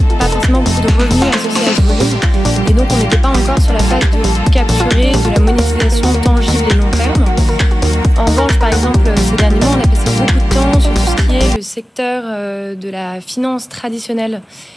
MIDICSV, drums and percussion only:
0, 0, Header, 1, 2, 480
1, 0, Start_track
1, 0, Key_signature, -2, "major"
1, 0, Tempo, 447761
1, 1906, Time_signature, 4, 2, 24, 8
1, 12392, End_track
2, 0, Start_track
2, 0, Title_t, "Drums"
2, 106, Note_on_c, 9, 42, 40
2, 214, Note_off_c, 9, 42, 0
2, 226, Note_on_c, 9, 46, 104
2, 333, Note_off_c, 9, 46, 0
2, 346, Note_on_c, 9, 42, 39
2, 453, Note_off_c, 9, 42, 0
2, 466, Note_on_c, 9, 36, 112
2, 466, Note_on_c, 9, 39, 122
2, 466, Note_on_c, 9, 42, 97
2, 573, Note_off_c, 9, 36, 0
2, 573, Note_off_c, 9, 39, 0
2, 573, Note_off_c, 9, 42, 0
2, 586, Note_on_c, 9, 42, 39
2, 694, Note_off_c, 9, 42, 0
2, 706, Note_on_c, 9, 46, 88
2, 814, Note_off_c, 9, 46, 0
2, 826, Note_on_c, 9, 42, 41
2, 934, Note_off_c, 9, 42, 0
2, 946, Note_on_c, 9, 36, 110
2, 946, Note_on_c, 9, 38, 60
2, 946, Note_on_c, 9, 42, 96
2, 1053, Note_off_c, 9, 36, 0
2, 1053, Note_off_c, 9, 38, 0
2, 1053, Note_off_c, 9, 42, 0
2, 1066, Note_on_c, 9, 38, 57
2, 1066, Note_on_c, 9, 42, 42
2, 1174, Note_off_c, 9, 38, 0
2, 1174, Note_off_c, 9, 42, 0
2, 1187, Note_on_c, 9, 46, 101
2, 1294, Note_off_c, 9, 46, 0
2, 1307, Note_on_c, 9, 38, 68
2, 1415, Note_off_c, 9, 38, 0
2, 1426, Note_on_c, 9, 38, 86
2, 1426, Note_on_c, 9, 39, 120
2, 1426, Note_on_c, 9, 42, 95
2, 1533, Note_off_c, 9, 38, 0
2, 1533, Note_off_c, 9, 39, 0
2, 1533, Note_off_c, 9, 42, 0
2, 1546, Note_on_c, 9, 42, 42
2, 1654, Note_off_c, 9, 42, 0
2, 1667, Note_on_c, 9, 38, 98
2, 1667, Note_on_c, 9, 46, 90
2, 1774, Note_off_c, 9, 38, 0
2, 1774, Note_off_c, 9, 46, 0
2, 1786, Note_on_c, 9, 38, 90
2, 1894, Note_off_c, 9, 38, 0
2, 1906, Note_on_c, 9, 36, 117
2, 1906, Note_on_c, 9, 42, 98
2, 1906, Note_on_c, 9, 49, 76
2, 2013, Note_off_c, 9, 36, 0
2, 2014, Note_off_c, 9, 42, 0
2, 2014, Note_off_c, 9, 49, 0
2, 2027, Note_on_c, 9, 42, 41
2, 2134, Note_off_c, 9, 42, 0
2, 2147, Note_on_c, 9, 46, 108
2, 2254, Note_off_c, 9, 46, 0
2, 2267, Note_on_c, 9, 42, 40
2, 2374, Note_off_c, 9, 42, 0
2, 2386, Note_on_c, 9, 36, 117
2, 2386, Note_on_c, 9, 39, 121
2, 2386, Note_on_c, 9, 42, 97
2, 2493, Note_off_c, 9, 36, 0
2, 2494, Note_off_c, 9, 39, 0
2, 2494, Note_off_c, 9, 42, 0
2, 2507, Note_on_c, 9, 42, 42
2, 2615, Note_off_c, 9, 42, 0
2, 2627, Note_on_c, 9, 46, 95
2, 2735, Note_off_c, 9, 46, 0
2, 2747, Note_on_c, 9, 42, 40
2, 2855, Note_off_c, 9, 42, 0
2, 2866, Note_on_c, 9, 36, 116
2, 2867, Note_on_c, 9, 42, 98
2, 2973, Note_off_c, 9, 36, 0
2, 2974, Note_off_c, 9, 42, 0
2, 2987, Note_on_c, 9, 42, 42
2, 3094, Note_off_c, 9, 42, 0
2, 3106, Note_on_c, 9, 46, 105
2, 3214, Note_off_c, 9, 46, 0
2, 3227, Note_on_c, 9, 42, 42
2, 3334, Note_off_c, 9, 42, 0
2, 3346, Note_on_c, 9, 36, 117
2, 3346, Note_on_c, 9, 39, 122
2, 3346, Note_on_c, 9, 42, 94
2, 3453, Note_off_c, 9, 36, 0
2, 3454, Note_off_c, 9, 39, 0
2, 3454, Note_off_c, 9, 42, 0
2, 3466, Note_on_c, 9, 42, 43
2, 3574, Note_off_c, 9, 42, 0
2, 3586, Note_on_c, 9, 46, 92
2, 3693, Note_off_c, 9, 46, 0
2, 3707, Note_on_c, 9, 42, 44
2, 3814, Note_off_c, 9, 42, 0
2, 3826, Note_on_c, 9, 36, 122
2, 3826, Note_on_c, 9, 42, 92
2, 3933, Note_off_c, 9, 36, 0
2, 3933, Note_off_c, 9, 42, 0
2, 3947, Note_on_c, 9, 42, 38
2, 4054, Note_off_c, 9, 42, 0
2, 4067, Note_on_c, 9, 46, 112
2, 4174, Note_off_c, 9, 46, 0
2, 4186, Note_on_c, 9, 42, 38
2, 4294, Note_off_c, 9, 42, 0
2, 4306, Note_on_c, 9, 36, 119
2, 4306, Note_on_c, 9, 39, 127
2, 4306, Note_on_c, 9, 42, 95
2, 4413, Note_off_c, 9, 36, 0
2, 4414, Note_off_c, 9, 39, 0
2, 4414, Note_off_c, 9, 42, 0
2, 4427, Note_on_c, 9, 42, 39
2, 4534, Note_off_c, 9, 42, 0
2, 4546, Note_on_c, 9, 46, 94
2, 4653, Note_off_c, 9, 46, 0
2, 4666, Note_on_c, 9, 42, 41
2, 4773, Note_off_c, 9, 42, 0
2, 4786, Note_on_c, 9, 36, 123
2, 4786, Note_on_c, 9, 42, 93
2, 4893, Note_off_c, 9, 42, 0
2, 4894, Note_off_c, 9, 36, 0
2, 4906, Note_on_c, 9, 42, 41
2, 5013, Note_off_c, 9, 42, 0
2, 5026, Note_on_c, 9, 46, 109
2, 5133, Note_off_c, 9, 46, 0
2, 5146, Note_on_c, 9, 42, 39
2, 5253, Note_off_c, 9, 42, 0
2, 5266, Note_on_c, 9, 36, 118
2, 5266, Note_on_c, 9, 39, 125
2, 5266, Note_on_c, 9, 42, 95
2, 5373, Note_off_c, 9, 39, 0
2, 5373, Note_off_c, 9, 42, 0
2, 5374, Note_off_c, 9, 36, 0
2, 5386, Note_on_c, 9, 42, 40
2, 5494, Note_off_c, 9, 42, 0
2, 5506, Note_on_c, 9, 46, 97
2, 5613, Note_off_c, 9, 46, 0
2, 5626, Note_on_c, 9, 42, 41
2, 5733, Note_off_c, 9, 42, 0
2, 5746, Note_on_c, 9, 36, 126
2, 5746, Note_on_c, 9, 42, 93
2, 5854, Note_off_c, 9, 36, 0
2, 5854, Note_off_c, 9, 42, 0
2, 5867, Note_on_c, 9, 42, 37
2, 5974, Note_off_c, 9, 42, 0
2, 5987, Note_on_c, 9, 46, 109
2, 6094, Note_off_c, 9, 46, 0
2, 6107, Note_on_c, 9, 42, 37
2, 6214, Note_off_c, 9, 42, 0
2, 6226, Note_on_c, 9, 39, 122
2, 6226, Note_on_c, 9, 42, 89
2, 6227, Note_on_c, 9, 36, 121
2, 6333, Note_off_c, 9, 39, 0
2, 6333, Note_off_c, 9, 42, 0
2, 6334, Note_off_c, 9, 36, 0
2, 6346, Note_on_c, 9, 42, 38
2, 6454, Note_off_c, 9, 42, 0
2, 6466, Note_on_c, 9, 46, 96
2, 6574, Note_off_c, 9, 46, 0
2, 6587, Note_on_c, 9, 42, 38
2, 6694, Note_off_c, 9, 42, 0
2, 6707, Note_on_c, 9, 36, 121
2, 6707, Note_on_c, 9, 42, 90
2, 6814, Note_off_c, 9, 36, 0
2, 6814, Note_off_c, 9, 42, 0
2, 6827, Note_on_c, 9, 42, 38
2, 6934, Note_off_c, 9, 42, 0
2, 6947, Note_on_c, 9, 46, 113
2, 7054, Note_off_c, 9, 46, 0
2, 7067, Note_on_c, 9, 42, 38
2, 7174, Note_off_c, 9, 42, 0
2, 7187, Note_on_c, 9, 36, 122
2, 7187, Note_on_c, 9, 39, 120
2, 7187, Note_on_c, 9, 42, 88
2, 7294, Note_off_c, 9, 36, 0
2, 7294, Note_off_c, 9, 39, 0
2, 7294, Note_off_c, 9, 42, 0
2, 7307, Note_on_c, 9, 42, 39
2, 7414, Note_off_c, 9, 42, 0
2, 7427, Note_on_c, 9, 46, 100
2, 7534, Note_off_c, 9, 46, 0
2, 7547, Note_on_c, 9, 42, 40
2, 7654, Note_off_c, 9, 42, 0
2, 7666, Note_on_c, 9, 42, 88
2, 7667, Note_on_c, 9, 36, 118
2, 7773, Note_off_c, 9, 42, 0
2, 7774, Note_off_c, 9, 36, 0
2, 7786, Note_on_c, 9, 42, 37
2, 7894, Note_off_c, 9, 42, 0
2, 7906, Note_on_c, 9, 36, 63
2, 7906, Note_on_c, 9, 46, 109
2, 8013, Note_off_c, 9, 46, 0
2, 8014, Note_off_c, 9, 36, 0
2, 8026, Note_on_c, 9, 42, 36
2, 8133, Note_off_c, 9, 42, 0
2, 8146, Note_on_c, 9, 36, 122
2, 8146, Note_on_c, 9, 39, 117
2, 8146, Note_on_c, 9, 42, 88
2, 8253, Note_off_c, 9, 39, 0
2, 8253, Note_off_c, 9, 42, 0
2, 8254, Note_off_c, 9, 36, 0
2, 8266, Note_on_c, 9, 42, 36
2, 8373, Note_off_c, 9, 42, 0
2, 8386, Note_on_c, 9, 46, 93
2, 8493, Note_off_c, 9, 46, 0
2, 8505, Note_on_c, 9, 42, 38
2, 8612, Note_off_c, 9, 42, 0
2, 8626, Note_on_c, 9, 36, 120
2, 8626, Note_on_c, 9, 42, 86
2, 8733, Note_off_c, 9, 36, 0
2, 8733, Note_off_c, 9, 42, 0
2, 8746, Note_on_c, 9, 42, 37
2, 8853, Note_off_c, 9, 42, 0
2, 8866, Note_on_c, 9, 46, 108
2, 8973, Note_off_c, 9, 46, 0
2, 8987, Note_on_c, 9, 42, 37
2, 9094, Note_off_c, 9, 42, 0
2, 9106, Note_on_c, 9, 36, 119
2, 9107, Note_on_c, 9, 39, 114
2, 9107, Note_on_c, 9, 42, 86
2, 9213, Note_off_c, 9, 36, 0
2, 9214, Note_off_c, 9, 39, 0
2, 9214, Note_off_c, 9, 42, 0
2, 9226, Note_on_c, 9, 42, 38
2, 9334, Note_off_c, 9, 42, 0
2, 9346, Note_on_c, 9, 46, 93
2, 9454, Note_off_c, 9, 46, 0
2, 9467, Note_on_c, 9, 42, 39
2, 9574, Note_off_c, 9, 42, 0
2, 9586, Note_on_c, 9, 36, 117
2, 9586, Note_on_c, 9, 42, 91
2, 9693, Note_off_c, 9, 36, 0
2, 9693, Note_off_c, 9, 42, 0
2, 9706, Note_on_c, 9, 42, 36
2, 9814, Note_off_c, 9, 42, 0
2, 9826, Note_on_c, 9, 46, 111
2, 9934, Note_off_c, 9, 46, 0
2, 9946, Note_on_c, 9, 42, 36
2, 10053, Note_off_c, 9, 42, 0
2, 10066, Note_on_c, 9, 36, 117
2, 10066, Note_on_c, 9, 39, 111
2, 10066, Note_on_c, 9, 42, 91
2, 10173, Note_off_c, 9, 36, 0
2, 10173, Note_off_c, 9, 39, 0
2, 10173, Note_off_c, 9, 42, 0
2, 10187, Note_on_c, 9, 42, 37
2, 10294, Note_off_c, 9, 42, 0
2, 10307, Note_on_c, 9, 46, 93
2, 10414, Note_off_c, 9, 46, 0
2, 10427, Note_on_c, 9, 42, 39
2, 10534, Note_off_c, 9, 42, 0
2, 10546, Note_on_c, 9, 36, 116
2, 10547, Note_on_c, 9, 42, 87
2, 10653, Note_off_c, 9, 36, 0
2, 10654, Note_off_c, 9, 42, 0
2, 10667, Note_on_c, 9, 42, 39
2, 10774, Note_off_c, 9, 42, 0
2, 10787, Note_on_c, 9, 46, 105
2, 10894, Note_off_c, 9, 46, 0
2, 10907, Note_on_c, 9, 42, 38
2, 11014, Note_off_c, 9, 42, 0
2, 11026, Note_on_c, 9, 36, 115
2, 11027, Note_on_c, 9, 39, 112
2, 11027, Note_on_c, 9, 42, 88
2, 11134, Note_off_c, 9, 36, 0
2, 11134, Note_off_c, 9, 39, 0
2, 11134, Note_off_c, 9, 42, 0
2, 11147, Note_on_c, 9, 42, 38
2, 11254, Note_off_c, 9, 42, 0
2, 11267, Note_on_c, 9, 46, 98
2, 11374, Note_off_c, 9, 46, 0
2, 11387, Note_on_c, 9, 42, 40
2, 11494, Note_off_c, 9, 42, 0
2, 11506, Note_on_c, 9, 36, 115
2, 11507, Note_on_c, 9, 42, 93
2, 11614, Note_off_c, 9, 36, 0
2, 11614, Note_off_c, 9, 42, 0
2, 11627, Note_on_c, 9, 42, 38
2, 11734, Note_off_c, 9, 42, 0
2, 11747, Note_on_c, 9, 46, 105
2, 11854, Note_off_c, 9, 46, 0
2, 11867, Note_on_c, 9, 42, 38
2, 11974, Note_off_c, 9, 42, 0
2, 11986, Note_on_c, 9, 36, 111
2, 11987, Note_on_c, 9, 39, 111
2, 11987, Note_on_c, 9, 42, 93
2, 12094, Note_off_c, 9, 36, 0
2, 12094, Note_off_c, 9, 39, 0
2, 12094, Note_off_c, 9, 42, 0
2, 12107, Note_on_c, 9, 42, 38
2, 12215, Note_off_c, 9, 42, 0
2, 12228, Note_on_c, 9, 46, 90
2, 12335, Note_off_c, 9, 46, 0
2, 12348, Note_on_c, 9, 42, 41
2, 12392, Note_off_c, 9, 42, 0
2, 12392, End_track
0, 0, End_of_file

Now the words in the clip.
pas forcément beaucoup de revenus associés à ce volume. Et donc, on n'était pas encore sur la phase de capturer de la monétisation tangible et long terme. En revanche, par exemple, ces derniers mois, on a passé beaucoup de temps sur tout ce qui est le secteur euh, de la finance traditionnelle